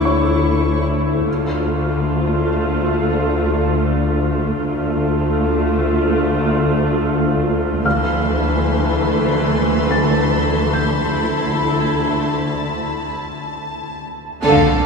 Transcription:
0, 0, Header, 1, 10, 480
1, 0, Start_track
1, 0, Tempo, 821918
1, 743, Time_signature, 4, 2, 24, 8
1, 8676, End_track
2, 0, Start_track
2, 0, Title_t, "Felt piano"
2, 0, Program_c, 0, 0
2, 0, Control_c, 0, 64, 127
2, 29, Note_on_c, 0, 73, 27
2, 30, Note_on_c, 0, 85, 39
2, 754, Control_c, 0, 64, 0
2, 841, Control_c, 0, 64, 127
2, 1443, Note_off_c, 0, 73, 0
2, 1444, Note_off_c, 0, 85, 0
2, 4588, Note_on_c, 0, 89, 42
2, 4589, Note_on_c, 0, 77, 34
2, 4596, Control_c, 0, 64, 0
2, 4681, Control_c, 0, 64, 127
2, 5786, Note_on_c, 0, 93, 47
2, 6002, Note_off_c, 0, 89, 0
2, 6003, Note_off_c, 0, 77, 0
2, 6268, Note_on_c, 0, 91, 33
2, 7202, Note_off_c, 0, 93, 0
2, 7442, Note_off_c, 0, 91, 0
2, 8433, Control_c, 0, 64, 0
2, 8536, Control_c, 0, 64, 127
2, 8676, End_track
3, 0, Start_track
3, 0, Title_t, "Violin section"
3, 0, Program_c, 1, 48
3, 0, Note_on_c, 1, 85, 27
3, 486, Note_off_c, 1, 85, 0
3, 4583, Note_on_c, 1, 81, 41
3, 4585, Note_on_c, 1, 84, 40
3, 4586, Note_on_c, 1, 83, 40
3, 7201, Note_off_c, 1, 84, 0
3, 7682, Note_off_c, 1, 83, 0
3, 8160, Note_off_c, 1, 81, 0
3, 8428, Note_on_c, 1, 81, 29
3, 8430, Note_on_c, 1, 86, 29
3, 8676, Note_off_c, 1, 81, 0
3, 8676, Note_off_c, 1, 86, 0
3, 8676, End_track
4, 0, Start_track
4, 0, Title_t, "Violin section"
4, 0, Program_c, 2, 48
4, 8421, Note_on_c, 2, 77, 51
4, 8676, Note_off_c, 2, 77, 0
4, 8676, End_track
5, 0, Start_track
5, 0, Title_t, "Violin section"
5, 0, Program_c, 3, 48
5, 8424, Note_on_c, 3, 69, 43
5, 8676, Note_off_c, 3, 69, 0
5, 8676, End_track
6, 0, Start_track
6, 0, Title_t, "Viola section"
6, 0, Program_c, 4, 48
6, 0, Note_on_c, 4, 57, 43
6, 0, Note_on_c, 4, 64, 45
6, 721, Note_off_c, 4, 57, 0
6, 722, Note_off_c, 4, 64, 0
6, 747, Note_on_c, 4, 65, 52
6, 751, Note_on_c, 4, 57, 55
6, 2642, Note_off_c, 4, 65, 0
6, 2644, Note_off_c, 4, 57, 0
6, 2667, Note_on_c, 4, 57, 60
6, 2668, Note_on_c, 4, 65, 53
6, 4562, Note_off_c, 4, 57, 0
6, 4562, Note_off_c, 4, 65, 0
6, 4585, Note_on_c, 4, 52, 59
6, 4586, Note_on_c, 4, 57, 58
6, 6481, Note_off_c, 4, 52, 0
6, 6481, Note_off_c, 4, 57, 0
6, 6505, Note_on_c, 4, 57, 44
6, 6507, Note_on_c, 4, 64, 46
6, 7441, Note_off_c, 4, 57, 0
6, 7442, Note_off_c, 4, 64, 0
6, 8426, Note_on_c, 4, 57, 50
6, 8676, Note_off_c, 4, 57, 0
6, 8676, End_track
7, 0, Start_track
7, 0, Title_t, "Cello section"
7, 0, Program_c, 5, 48
7, 8420, Note_on_c, 5, 50, 67
7, 8565, Note_off_c, 5, 50, 0
7, 8676, End_track
8, 0, Start_track
8, 0, Title_t, "Cello section"
8, 0, Program_c, 6, 48
8, 0, Note_on_c, 6, 38, 43
8, 723, Note_off_c, 6, 38, 0
8, 748, Note_on_c, 6, 38, 54
8, 2643, Note_off_c, 6, 38, 0
8, 2664, Note_on_c, 6, 38, 58
8, 4560, Note_off_c, 6, 38, 0
8, 4587, Note_on_c, 6, 38, 56
8, 6482, Note_off_c, 6, 38, 0
8, 6503, Note_on_c, 6, 38, 43
8, 7444, Note_off_c, 6, 38, 0
8, 8422, Note_on_c, 6, 50, 51
8, 8676, Note_off_c, 6, 50, 0
8, 8676, End_track
9, 0, Start_track
9, 0, Title_t, "Double bass section"
9, 0, Program_c, 7, 48
9, 0, Note_on_c, 7, 38, 42
9, 720, Note_off_c, 7, 38, 0
9, 749, Note_on_c, 7, 38, 48
9, 2643, Note_off_c, 7, 38, 0
9, 2666, Note_on_c, 7, 38, 56
9, 4562, Note_off_c, 7, 38, 0
9, 4589, Note_on_c, 7, 38, 52
9, 6483, Note_off_c, 7, 38, 0
9, 6504, Note_on_c, 7, 38, 42
9, 7445, Note_off_c, 7, 38, 0
9, 8427, Note_on_c, 7, 38, 52
9, 8676, Note_off_c, 7, 38, 0
9, 8676, End_track
10, 0, Start_track
10, 0, Title_t, "Impact"
10, 0, Program_c, 8, 103
10, 8425, Note_on_c, 8, 60, 44
10, 8676, Note_off_c, 8, 60, 0
10, 8676, End_track
0, 0, End_of_file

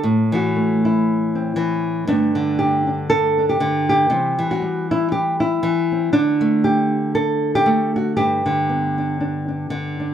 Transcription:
0, 0, Header, 1, 2, 480
1, 0, Start_track
1, 0, Key_signature, 1, "major"
1, 0, Tempo, 508044
1, 38, Time_signature, 4, 2, 24, 8
1, 9574, End_track
2, 0, Start_track
2, 0, Title_t, "Nylon-string guitar"
2, 0, Program_c, 0, 24
2, 0, Note_on_c, 0, 69, 89
2, 32, Note_on_c, 0, 45, 61
2, 304, Note_on_c, 0, 52, 70
2, 316, Note_off_c, 0, 69, 0
2, 329, Note_on_c, 0, 66, 78
2, 529, Note_on_c, 0, 57, 46
2, 798, Note_off_c, 0, 66, 0
2, 804, Note_on_c, 0, 64, 77
2, 1278, Note_on_c, 0, 60, 44
2, 1463, Note_off_c, 0, 52, 0
2, 1474, Note_on_c, 0, 52, 63
2, 1931, Note_off_c, 0, 52, 0
2, 1939, Note_off_c, 0, 57, 0
2, 1939, Note_off_c, 0, 60, 0
2, 1956, Note_off_c, 0, 45, 0
2, 1960, Note_on_c, 0, 43, 72
2, 1968, Note_off_c, 0, 64, 0
2, 1969, Note_on_c, 0, 50, 41
2, 1969, Note_on_c, 0, 62, 94
2, 1975, Note_on_c, 0, 57, 44
2, 2210, Note_off_c, 0, 50, 0
2, 2222, Note_on_c, 0, 50, 62
2, 2445, Note_on_c, 0, 67, 87
2, 2700, Note_off_c, 0, 62, 0
2, 2712, Note_on_c, 0, 62, 42
2, 2922, Note_off_c, 0, 67, 0
2, 2925, Note_on_c, 0, 69, 109
2, 3185, Note_off_c, 0, 62, 0
2, 3196, Note_on_c, 0, 62, 45
2, 3296, Note_off_c, 0, 69, 0
2, 3301, Note_on_c, 0, 67, 90
2, 3393, Note_off_c, 0, 50, 0
2, 3405, Note_on_c, 0, 50, 74
2, 3667, Note_off_c, 0, 67, 0
2, 3679, Note_on_c, 0, 67, 84
2, 3855, Note_off_c, 0, 43, 0
2, 3859, Note_off_c, 0, 62, 0
2, 3862, Note_off_c, 0, 57, 0
2, 3872, Note_on_c, 0, 48, 65
2, 3874, Note_off_c, 0, 50, 0
2, 3878, Note_on_c, 0, 52, 44
2, 3882, Note_on_c, 0, 55, 48
2, 3893, Note_on_c, 0, 60, 45
2, 4140, Note_off_c, 0, 52, 0
2, 4143, Note_on_c, 0, 52, 60
2, 4144, Note_off_c, 0, 48, 0
2, 4257, Note_off_c, 0, 67, 0
2, 4261, Note_on_c, 0, 66, 93
2, 4353, Note_off_c, 0, 55, 0
2, 4364, Note_on_c, 0, 55, 51
2, 4631, Note_off_c, 0, 66, 0
2, 4640, Note_on_c, 0, 64, 85
2, 4833, Note_off_c, 0, 64, 0
2, 4836, Note_on_c, 0, 67, 92
2, 5099, Note_off_c, 0, 67, 0
2, 5103, Note_on_c, 0, 64, 75
2, 5306, Note_off_c, 0, 52, 0
2, 5317, Note_on_c, 0, 52, 74
2, 5581, Note_off_c, 0, 60, 0
2, 5592, Note_on_c, 0, 60, 43
2, 5773, Note_off_c, 0, 52, 0
2, 5777, Note_off_c, 0, 60, 0
2, 5789, Note_on_c, 0, 62, 106
2, 5796, Note_on_c, 0, 50, 62
2, 5798, Note_off_c, 0, 64, 0
2, 5802, Note_off_c, 0, 55, 0
2, 6054, Note_on_c, 0, 57, 68
2, 6275, Note_on_c, 0, 67, 97
2, 6750, Note_off_c, 0, 67, 0
2, 6754, Note_off_c, 0, 62, 0
2, 6754, Note_on_c, 0, 69, 104
2, 7131, Note_off_c, 0, 69, 0
2, 7135, Note_on_c, 0, 67, 99
2, 7225, Note_off_c, 0, 57, 0
2, 7237, Note_on_c, 0, 57, 70
2, 7508, Note_off_c, 0, 67, 0
2, 7520, Note_on_c, 0, 66, 85
2, 7693, Note_off_c, 0, 57, 0
2, 7712, Note_off_c, 0, 66, 0
2, 7716, Note_on_c, 0, 67, 97
2, 7720, Note_on_c, 0, 43, 64
2, 7979, Note_off_c, 0, 50, 0
2, 7990, Note_on_c, 0, 50, 59
2, 8213, Note_on_c, 0, 59, 48
2, 8484, Note_on_c, 0, 62, 45
2, 8686, Note_off_c, 0, 62, 0
2, 8697, Note_on_c, 0, 62, 51
2, 8950, Note_off_c, 0, 62, 0
2, 8961, Note_on_c, 0, 62, 41
2, 9155, Note_off_c, 0, 50, 0
2, 9167, Note_on_c, 0, 50, 66
2, 9434, Note_off_c, 0, 62, 0
2, 9445, Note_on_c, 0, 62, 46
2, 9574, Note_off_c, 0, 43, 0
2, 9574, Note_off_c, 0, 50, 0
2, 9574, Note_off_c, 0, 59, 0
2, 9574, Note_off_c, 0, 62, 0
2, 9574, Note_off_c, 0, 67, 0
2, 9574, End_track
0, 0, End_of_file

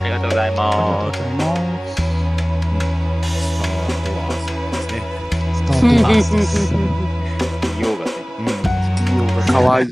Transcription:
0, 0, Header, 1, 5, 480
1, 0, Start_track
1, 0, Tempo, 833333
1, 1136, Time_signature, 4, 2, 24, 8
1, 5572, End_track
2, 0, Start_track
2, 0, Title_t, "Felt piano"
2, 0, Program_c, 0, 0
2, 0, Note_on_c, 0, 70, 83
2, 181, Note_on_c, 0, 73, 95
2, 210, Note_off_c, 0, 70, 0
2, 876, Note_off_c, 0, 73, 0
2, 4986, Note_on_c, 0, 78, 110
2, 5572, Note_off_c, 0, 78, 0
2, 5572, End_track
3, 0, Start_track
3, 0, Title_t, "Violin section"
3, 0, Program_c, 1, 48
3, 0, Note_on_c, 1, 61, 61
3, 0, Note_on_c, 1, 66, 60
3, 0, Note_on_c, 1, 70, 75
3, 1115, Note_off_c, 1, 66, 0
3, 1115, Note_off_c, 1, 70, 0
3, 1137, Note_on_c, 1, 71, 76
3, 1138, Note_on_c, 1, 64, 64
3, 4954, Note_off_c, 1, 64, 0
3, 4954, Note_off_c, 1, 71, 0
3, 4955, Note_off_c, 1, 61, 0
3, 4980, Note_on_c, 1, 61, 78
3, 4980, Note_on_c, 1, 70, 88
3, 4981, Note_on_c, 1, 66, 70
3, 5572, Note_off_c, 1, 61, 0
3, 5572, Note_off_c, 1, 66, 0
3, 5572, Note_off_c, 1, 70, 0
3, 5572, End_track
4, 0, Start_track
4, 0, Title_t, "Fingered electric bass"
4, 0, Program_c, 2, 33
4, 0, Note_on_c, 2, 42, 66
4, 1118, Note_off_c, 2, 42, 0
4, 1141, Note_on_c, 2, 40, 75
4, 3037, Note_off_c, 2, 40, 0
4, 3063, Note_on_c, 2, 40, 70
4, 4500, Note_off_c, 2, 40, 0
4, 4979, Note_on_c, 2, 42, 84
4, 5572, Note_off_c, 2, 42, 0
4, 5572, End_track
5, 0, Start_track
5, 0, Title_t, "Drums"
5, 175, Note_on_c, 9, 51, 73
5, 233, Note_off_c, 9, 51, 0
5, 413, Note_on_c, 9, 51, 53
5, 471, Note_off_c, 9, 51, 0
5, 654, Note_on_c, 9, 51, 76
5, 711, Note_off_c, 9, 51, 0
5, 800, Note_on_c, 9, 38, 46
5, 857, Note_off_c, 9, 38, 0
5, 896, Note_on_c, 9, 51, 49
5, 953, Note_off_c, 9, 51, 0
5, 1133, Note_on_c, 9, 51, 81
5, 1191, Note_off_c, 9, 51, 0
5, 1372, Note_on_c, 9, 51, 52
5, 1430, Note_off_c, 9, 51, 0
5, 1509, Note_on_c, 9, 51, 36
5, 1567, Note_off_c, 9, 51, 0
5, 1614, Note_on_c, 9, 51, 67
5, 1672, Note_off_c, 9, 51, 0
5, 1859, Note_on_c, 9, 46, 75
5, 1916, Note_off_c, 9, 46, 0
5, 2095, Note_on_c, 9, 51, 84
5, 2153, Note_off_c, 9, 51, 0
5, 2237, Note_on_c, 9, 38, 48
5, 2294, Note_off_c, 9, 38, 0
5, 2335, Note_on_c, 9, 51, 54
5, 2393, Note_off_c, 9, 51, 0
5, 2473, Note_on_c, 9, 38, 34
5, 2531, Note_off_c, 9, 38, 0
5, 2578, Note_on_c, 9, 51, 66
5, 2635, Note_off_c, 9, 51, 0
5, 2721, Note_on_c, 9, 38, 37
5, 2778, Note_off_c, 9, 38, 0
5, 2816, Note_on_c, 9, 51, 57
5, 2874, Note_off_c, 9, 51, 0
5, 3062, Note_on_c, 9, 51, 86
5, 3120, Note_off_c, 9, 51, 0
5, 3297, Note_on_c, 9, 51, 54
5, 3355, Note_off_c, 9, 51, 0
5, 3437, Note_on_c, 9, 38, 51
5, 3494, Note_off_c, 9, 38, 0
5, 3536, Note_on_c, 9, 51, 71
5, 3593, Note_off_c, 9, 51, 0
5, 3672, Note_on_c, 9, 51, 41
5, 3730, Note_off_c, 9, 51, 0
5, 3778, Note_on_c, 9, 51, 64
5, 3835, Note_off_c, 9, 51, 0
5, 4259, Note_on_c, 9, 51, 62
5, 4266, Note_on_c, 9, 38, 91
5, 4316, Note_off_c, 9, 51, 0
5, 4324, Note_off_c, 9, 38, 0
5, 4391, Note_on_c, 9, 51, 61
5, 4395, Note_on_c, 9, 38, 90
5, 4448, Note_off_c, 9, 51, 0
5, 4452, Note_off_c, 9, 38, 0
5, 4506, Note_on_c, 9, 38, 56
5, 4563, Note_off_c, 9, 38, 0
5, 4640, Note_on_c, 9, 38, 52
5, 4697, Note_off_c, 9, 38, 0
5, 4877, Note_on_c, 9, 38, 69
5, 4935, Note_off_c, 9, 38, 0
5, 4976, Note_on_c, 9, 36, 94
5, 4980, Note_on_c, 9, 51, 85
5, 5034, Note_off_c, 9, 36, 0
5, 5038, Note_off_c, 9, 51, 0
5, 5221, Note_on_c, 9, 51, 62
5, 5279, Note_off_c, 9, 51, 0
5, 5349, Note_on_c, 9, 51, 45
5, 5407, Note_off_c, 9, 51, 0
5, 5456, Note_on_c, 9, 51, 86
5, 5463, Note_on_c, 9, 38, 112
5, 5513, Note_off_c, 9, 51, 0
5, 5521, Note_off_c, 9, 38, 0
5, 5572, End_track
0, 0, End_of_file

